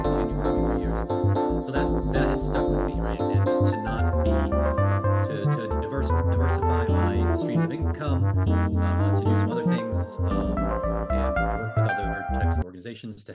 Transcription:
<<
  \new Staff \with { instrumentName = "FM electric piano" } { \time 4/4 \key d \minor \tempo 4 = 114 << { a''16 r2. r8. | r2. a''16 g''16 f''16 c''16~ | c''16 r16 d''16 c''16 d''16 d''16 c''4~ c''16 a'8. b'8~ | b'16 g'16 a'8. f'8 e'16 d'16 e'8 r4 r16 |
r4 ees'16 g'16 a'8 bes'8 c''4 d''8 | e''16 c''16 d''8 e''16 d''16 f''8. e''16 g''4. | } \\ { <c' d' f' a'>8 r16 <c' d' f' a'>8. r8 <c' d' f' a'>16 r16 <c' d' f' a'>8 r16 <c' d' f' a'>8 r16 | <c' d' f' g'>8 r16 <c' d' f' a'>8. r8 <c' d' f' a'>16 r16 <c' d' f' c''>8 r4 | <g c' e'>2.~ <g c' e'>8 r8 | r4 <fis a d'>8 r2 r8 |
<g bes ees'>4. <g bes ees'>8 r4. <g b d'>8 | r1 | } >> }
  \new Staff \with { instrumentName = "FM bass" } { \clef bass \time 4/4 \key d \minor g,,8 g,,8 a,,8 a,,8 g,16 g,16 r16 a,,16 r16 a,,16 a,,16 gis,,16 | g,,8 g,,8 g,,8 a,,8 g,16 g,16 r16 g,16 r16 g,,16 e,16 ees,16 | d,8 d,8 g,8 g,8 d16 d16 r16 d,16 r16 d,16 e,16 f,16 | e,8 e,8 f,8 e,8 e16 e16 r16 e,16 r16 f,16 g,16 fis,16 |
f,8 f,8 g,8 g,8 f16 f16 r16 f,16 r16 f,16 a,,16 bes,,16 | a,,8 a,,8 c,8 a,,8 a,16 a,16 r16 a,,16 r16 c,16 e,16 ees,16 | }
>>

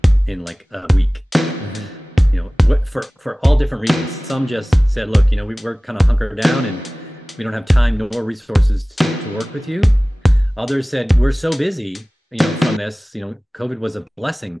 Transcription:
\new DrumStaff \with { instrumentName = "Drums" } \drummode { \time 6/8 \tempo 4. = 47 <hh bd>8 hh8 <hh bd>8 <hh sn>8 hh8 <hh bd>8 | <hh bd>8 hh8 <hh bd>8 <hh sn>8 hh8 <hh bd>8 | <hh bd>8 hh8 <hh bd>8 <hh sn>8 hh8 hh8 | <hh bd>8 hh8 <hh bd>8 <hh sn>8 hh8 <hh bd>8 |
<hh bd>8 hh8 <hh bd>8 hh8 hh8 <hh sn>16 sn16 | }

